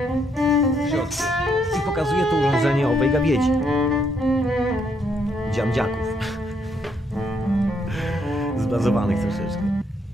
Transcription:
cello
Already playing: B3
0.08 C4
0.36 D4
0.63 C4
0.77 D4
0.92 E4
1.19 F4
1.47 A4
1.73 G4
1.98 G#4
2.53 E4
2.81 D4
3.35 C4
3.63 D3
3.91 D4
4.18 C4
4.45 B3
4.73 A3
5.02 G#3
5.32 A2 A3
7.13 A2
7.41 G3
7.68 F3
7.96 E3
8.24 D3
8.51 C3
8.78 G#2
9.05 E3
9.31 F3
9.59 G3

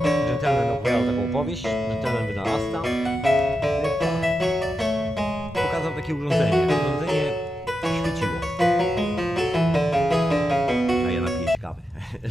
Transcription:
harpsichord
0.04 D3 C#5
0.45 C#3
0.85 B2 D5
1.65 A2
2.05 B4
2.45 A2 C#5
2.84 B2 D5
3.05 F#5
3.24 C#3 E5
3.62 D3
3.84 C#5
4.01 E3 D5
4.23 E5
4.40 F#3 C#5
4.62 D5
4.79 A3 C#5
5.17 G#3
5.55 F#3 B4
6.30 E3 A4
6.52 F#4
6.69 D3 G#4
7.07 F#3 A4
7.67 B4
7.83 E3 C#5
8.04 D5
8.21 B4
8.42 C#5
8.59 F3 B4
8.79 F#3
8.97 G#3
9.18 F3
9.36 F#3 A4
9.54 E3
9.74 D3
9.93 C#3
10.11 E3 G#4
10.31 D3
10.50 C#3
10.68 B2
10.89 F#4
11.27 C#5
11.47 E5

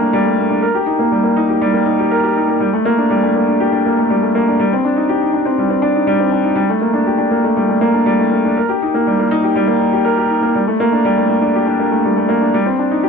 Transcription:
upright piano
Already playing: G3 A3 A#3 G4
0.00 D4
0.13 G3
0.25 A3
0.38 A#3
0.50 D4
0.62 A#4
0.74 G4
0.86 D#4
0.99 A#3
1.12 G3
1.24 A#3
1.36 D#4
1.49 G4
1.61 G3
1.73 A#3
1.86 D#4
1.99 G4
2.11 A#4
2.24 G4
2.36 D#4
2.48 A#3
2.60 G3
2.73 A3
2.85 A#3
2.98 D4
3.10 G3
3.23 A3
3.35 A#3
3.48 D4
3.60 G4
3.72 D4
3.86 A#3
3.98 A3
4.10 G3
4.23 A3
4.35 A#3
4.48 D4
4.60 G3
4.72 C4
4.85 D4
4.97 D#4
5.09 G4
5.22 D#4
5.33 D4
5.45 C4
5.58 G3
5.70 C4
5.82 D4
5.95 D#4
6.07 G3
6.19 C4
6.32 D4
6.43 D#4
6.56 G3
6.69 A3
6.81 A#3
6.93 D4
7.07 G4
7.18 D4
7.31 A#3
7.44 A3
7.57 G3
7.69 A3
7.81 A#3
7.94 D4
8.06 G3
8.19 A3
8.31 A#3
8.45 D4
8.57 A#4
8.69 G4
8.82 D#4
8.94 A#3
9.07 G3
9.19 A#3
9.31 D#4
9.44 G4
9.56 G3
9.67 A#3
9.80 D#4
9.93 G4
10.05 A#4
10.18 G4
10.30 D#4
10.42 A#3
10.55 G3
10.67 A3
10.80 A#3
10.92 D4
11.05 G3
11.18 A3
11.29 A#3
11.42 D4
11.55 G4
11.67 D4
11.79 A#3
11.91 A3
12.05 G3
12.17 A3
12.29 A#3
12.41 D4
12.54 G3
12.66 C4
12.79 D4
12.91 D#4
13.03 G4

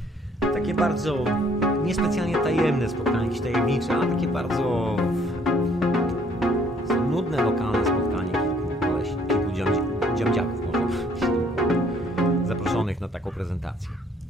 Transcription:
synth pluck
0.42 G#3 C#4 F#4 G#4
0.78 G#3 C#4 F#4 G#4
1.26 G#3 C#4 F#4 G#4
1.62 G#3 C#4 F#4 G#4
1.98 G#3 C#4 F#4 G#4
2.34 A#3 C4 F4 F#4 G#4
2.58 A#3 C4 F4 F#4 G#4
3.06 A#3 C4 F4 F#4 G#4
3.54 A#3 C4 F4 F#4 G#4
3.90 A#3 C4 F4 F#4 G#4
4.02 F3 C4 C#4 F4 G#4
4.50 F3 C4 C#4 F4 G#4
4.98 F3 C4 C#4 F4 G#4
5.46 F3 C4 C#4 F4 G#4
5.82 F3 C4 C#4 F4 G#4
5.94 A#3 C4 F4 F#4 G#4
6.42 A#3 C4 F4 F#4 G#4
6.90 A#3 C4 F4 F#4 G#4
7.38 A#3 C4 F4 F#4 G#4
7.74 A#3 C4 F4 F#4 G#4
7.86 C#4 D#4 F#4 G#4
8.34 C#4 D#4 F#4 G#4
8.82 C#4 D#4 F#4 G#4
9.30 C#4 D#4 F#4 G#4
9.66 C#4 D#4 F#4 G#4
10.02 A#3 C4 F4 F#4 G#4
10.26 A#3 C4 F4 F#4 G#4
10.74 A#3 C4 F4 F#4 G#4
11.22 A#3 C4 F4 F#4 A#4
11.58 A#3 C4 F4 F#4 G#4
11.70 F3 C4 C#4 F4 G#4
12.18 F3 C4 C#4 F4 G#4
12.66 F3 C4 C#4 F4 G#4

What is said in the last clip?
Takie bardzo niespecjalnie tajemne spotkanie, jakieś tajemnicze, ale takie bardzo nudne, lokalne spotkanie kilku kolesi, kilku dziamdziaków, można powiedzieć, naukowych, zaproszonych na taką prezentację.